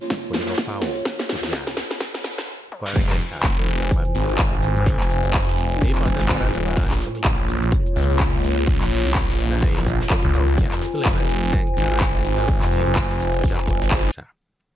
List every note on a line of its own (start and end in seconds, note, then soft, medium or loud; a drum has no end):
0.00 2.45 A#3 medium
0.00 2.45 F4 medium
0.00 2.45 C#5 medium
0.00 closed hi-hat medium
0.00 closed hi-hat soft
0.00 shaker soft
0.10 kick loud
0.10 snare medium
0.10 closed hi-hat medium
0.10 shaker soft
0.24 closed hi-hat medium
0.24 shaker soft
0.33 snare medium
0.33 closed hi-hat medium
0.33 open hi-hat loud
0.33 shaker medium
0.40 snare medium
0.40 closed hi-hat medium
0.47 snare medium
0.47 closed hi-hat medium
0.47 shaker soft
0.54 snare medium
0.54 closed hi-hat medium
0.58 kick loud
0.58 snare loud
0.58 snare medium
0.58 closed hi-hat medium
0.58 shaker soft
0.72 closed hi-hat medium
0.72 shaker soft
0.82 snare medium
0.82 closed hi-hat medium
0.82 open hi-hat loud
0.82 shaker medium
0.96 closed hi-hat medium
0.96 shaker soft
1.05 kick loud
1.05 snare medium
1.05 closed hi-hat medium
1.05 shaker soft
1.19 snare medium
1.19 closed hi-hat soft
1.19 shaker soft
1.28 snare medium
1.28 snare loud
1.28 closed hi-hat medium
1.28 open hi-hat loud
1.28 shaker medium
1.35 snare medium
1.35 closed hi-hat medium
1.43 snare medium
1.43 closed hi-hat medium
1.43 shaker soft
1.48 snare medium
1.48 closed hi-hat medium
1.53 kick loud
1.53 snare loud
1.53 closed hi-hat loud
1.53 shaker soft
1.67 snare medium
1.67 snare soft
1.67 closed hi-hat soft
1.67 shaker soft
1.77 snare medium
1.77 snare loud
1.77 closed hi-hat medium
1.77 open hi-hat loud
1.77 shaker medium
1.91 snare medium
1.91 closed hi-hat medium
1.91 shaker soft
2.00 kick loud
2.00 snare loud
2.00 closed hi-hat medium
2.00 shaker soft
2.14 snare medium
2.14 closed hi-hat medium
2.14 shaker soft
2.24 snare loud
2.24 closed hi-hat medium
2.24 open hi-hat loud
2.24 shaker medium
2.38 snare medium
2.38 closed hi-hat medium
2.38 shaker soft
2.72 high tom medium
2.86 snare medium
2.96 3.18 F1 medium
2.96 14.12 F4 medium
2.96 6.73 C5 medium
2.96 6.73 G#5 medium
2.96 kick loud
2.96 closed hi-hat medium
2.96 crash loud
2.96 shaker soft
3.09 snare medium
3.09 clap soft
3.09 closed hi-hat soft
3.09 shaker soft
3.19 snare soft
3.19 closed hi-hat medium
3.19 open hi-hat loud
3.19 shaker medium
3.34 closed hi-hat medium
3.34 shaker soft
3.43 3.79 F1 medium
3.43 kick loud
3.43 snare loud
3.43 clap loud
3.43 closed hi-hat medium
3.43 shaker soft
3.57 closed hi-hat medium
3.57 shaker soft
3.67 closed hi-hat medium
3.67 open hi-hat medium
3.67 shaker medium
3.81 3.90 F1 loud
3.81 closed hi-hat medium
3.81 closed hi-hat soft
3.81 shaker soft
3.91 kick loud
3.91 closed hi-hat medium
3.91 shaker soft
4.05 closed hi-hat medium
4.05 shaker soft
4.15 4.27 G#1 loud
4.15 closed hi-hat medium
4.15 open hi-hat loud
4.15 shaker medium
4.29 4.61 G#1 loud
4.29 closed hi-hat medium
4.29 shaker soft
4.38 kick loud
4.38 snare loud
4.38 clap loud
4.38 closed hi-hat medium
4.38 shaker soft
4.53 closed hi-hat soft
4.62 4.98 G#1 loud
4.62 closed hi-hat medium
4.62 open hi-hat medium
4.62 shaker medium
4.77 closed hi-hat medium
4.77 shaker soft
4.86 kick loud
4.86 closed hi-hat medium
4.86 shaker soft
5.00 5.22 F1 loud
5.00 snare medium
5.00 clap soft
5.00 closed hi-hat soft
5.00 shaker soft
5.10 closed hi-hat medium
5.10 open hi-hat loud
5.10 shaker medium
5.24 5.46 F#1 medium
5.24 closed hi-hat medium
5.24 shaker soft
5.33 kick loud
5.33 snare loud
5.33 clap loud
5.33 closed hi-hat medium
5.33 shaker soft
5.48 5.80 F1 loud
5.48 snare soft
5.48 closed hi-hat medium
5.48 shaker soft
5.58 closed hi-hat medium
5.58 open hi-hat loud
5.58 shaker medium
5.72 closed hi-hat medium
5.72 shaker soft
5.82 5.93 F#1 loud
5.82 kick loud
5.82 closed hi-hat medium
5.82 shaker soft
5.95 6.17 F1 loud
5.95 clap soft
5.95 closed hi-hat medium
5.95 shaker soft
6.05 kick medium
6.05 closed hi-hat medium
6.05 open hi-hat loud
6.05 shaker medium
6.19 6.51 G#1 loud
6.19 snare medium
6.19 closed hi-hat medium
6.19 shaker soft
6.29 kick loud
6.29 snare loud
6.29 clap loud
6.29 closed hi-hat medium
6.29 shaker soft
6.43 closed hi-hat soft
6.53 6.75 D#1 loud
6.53 closed hi-hat medium
6.53 open hi-hat medium
6.53 shaker medium
6.67 closed hi-hat medium
6.67 shaker soft
6.77 6.99 A#1 loud
6.77 10.54 A#3 medium
6.77 10.54 C#5 medium
6.77 kick loud
6.77 closed hi-hat medium
6.77 shaker soft
6.91 snare soft
6.91 clap soft
6.91 closed hi-hat soft
6.91 shaker soft
7.01 snare soft
7.01 closed hi-hat medium
7.01 open hi-hat loud
7.01 shaker medium
7.15 closed hi-hat medium
7.15 shaker soft
7.24 7.60 A#1 loud
7.24 kick loud
7.24 snare loud
7.24 clap loud
7.24 closed hi-hat medium
7.24 shaker soft
7.39 closed hi-hat medium
7.39 shaker soft
7.48 closed hi-hat medium
7.48 open hi-hat loud
7.48 shaker medium
7.62 7.71 A#1 loud
7.62 closed hi-hat soft
7.62 closed hi-hat medium
7.62 shaker soft
7.72 kick loud
7.72 closed hi-hat medium
7.72 shaker soft
7.86 closed hi-hat medium
7.86 shaker soft
7.96 8.08 C#2 loud
7.96 closed hi-hat medium
7.96 open hi-hat loud
7.96 shaker medium
8.10 8.42 C#2 loud
8.10 closed hi-hat medium
8.10 shaker soft
8.19 kick loud
8.19 snare loud
8.19 clap loud
8.19 closed hi-hat loud
8.19 shaker soft
8.34 closed hi-hat soft
8.43 8.79 C#2 loud
8.43 closed hi-hat medium
8.43 open hi-hat loud
8.43 shaker medium
8.58 closed hi-hat medium
8.58 shaker soft
8.67 kick loud
8.67 closed hi-hat medium
8.67 shaker soft
8.81 9.03 A#1 loud
8.81 snare medium
8.81 clap soft
8.81 closed hi-hat soft
8.81 shaker soft
8.91 closed hi-hat medium
8.91 open hi-hat loud
8.91 shaker medium
9.05 9.27 C2 loud
9.05 closed hi-hat medium
9.05 shaker soft
9.15 kick loud
9.15 snare loud
9.15 clap loud
9.15 closed hi-hat loud
9.15 shaker soft
9.29 9.61 A#1 loud
9.29 snare soft
9.29 closed hi-hat soft
9.29 shaker soft
9.39 closed hi-hat medium
9.39 open hi-hat medium
9.39 shaker medium
9.53 closed hi-hat medium
9.53 shaker soft
9.62 9.74 A#1 loud
9.62 kick loud
9.62 closed hi-hat loud
9.62 shaker soft
9.76 9.85 A#1 loud
9.76 clap soft
9.76 closed hi-hat medium
9.76 shaker soft
9.86 9.98 A#1 medium
9.86 kick medium
9.86 closed hi-hat medium
9.86 open hi-hat loud
9.86 shaker medium
10.00 snare medium
10.00 closed hi-hat medium
10.00 shaker soft
10.10 kick loud
10.10 snare loud
10.10 clap loud
10.10 closed hi-hat medium
10.10 shaker soft
10.24 10.56 C#2 medium
10.24 closed hi-hat soft
10.33 closed hi-hat medium
10.33 open hi-hat loud
10.33 shaker medium
10.48 closed hi-hat medium
10.48 shaker soft
10.58 10.80 F1 loud
10.58 14.12 C5 medium
10.58 14.12 G#5 medium
10.58 kick loud
10.58 closed hi-hat medium
10.58 shaker soft
10.71 snare soft
10.71 clap soft
10.71 closed hi-hat soft
10.71 shaker soft
10.81 snare soft
10.81 closed hi-hat medium
10.81 open hi-hat loud
10.81 shaker medium
10.96 closed hi-hat medium
10.96 shaker soft
11.05 11.41 F1 loud
11.05 kick loud
11.05 snare loud
11.05 clap loud
11.05 closed hi-hat medium
11.05 shaker soft
11.20 closed hi-hat medium
11.20 shaker soft
11.29 closed hi-hat medium
11.29 open hi-hat medium
11.29 shaker medium
11.43 11.51 F1 loud
11.43 closed hi-hat medium
11.43 closed hi-hat soft
11.43 shaker soft
11.53 kick loud
11.53 closed hi-hat medium
11.53 shaker soft
11.67 closed hi-hat medium
11.67 shaker soft
11.77 11.89 G#1 loud
11.77 closed hi-hat medium
11.77 open hi-hat loud
11.77 shaker medium
11.91 12.23 G#1 loud
11.91 closed hi-hat medium
11.91 shaker soft
12.00 kick loud
12.00 snare loud
12.00 clap loud
12.00 closed hi-hat loud
12.00 shaker soft
12.15 closed hi-hat soft
12.24 12.60 G#1 loud
12.24 closed hi-hat medium
12.24 open hi-hat medium
12.24 shaker medium
12.38 closed hi-hat medium
12.38 shaker soft
12.48 kick loud
12.48 closed hi-hat medium
12.48 shaker soft
12.62 12.84 F1 loud
12.62 snare medium
12.62 clap soft
12.62 closed hi-hat soft
12.62 shaker soft
12.71 closed hi-hat medium
12.71 open hi-hat loud
12.71 shaker medium
12.86 13.08 F#1 loud
12.86 closed hi-hat medium
12.86 shaker soft
12.96 kick loud
12.96 snare loud
12.96 clap loud
12.96 closed hi-hat medium
12.96 shaker soft
13.10 13.42 F1 loud
13.10 snare medium
13.10 closed hi-hat medium
13.10 shaker soft
13.20 closed hi-hat medium
13.20 open hi-hat medium
13.20 shaker medium
13.34 closed hi-hat medium
13.34 shaker soft
13.43 13.55 F#1 loud
13.43 kick loud
13.43 closed hi-hat medium
13.43 shaker soft
13.57 13.79 F1 loud
13.57 clap soft
13.57 closed hi-hat medium
13.57 shaker soft
13.67 kick medium
13.67 closed hi-hat medium
13.67 open hi-hat loud
13.67 shaker medium
13.81 14.12 G#1 loud
13.81 snare medium
13.81 closed hi-hat medium
13.81 shaker soft
13.91 kick loud
13.91 snare loud
13.91 clap loud
13.91 closed hi-hat medium
13.91 shaker soft
14.05 closed hi-hat soft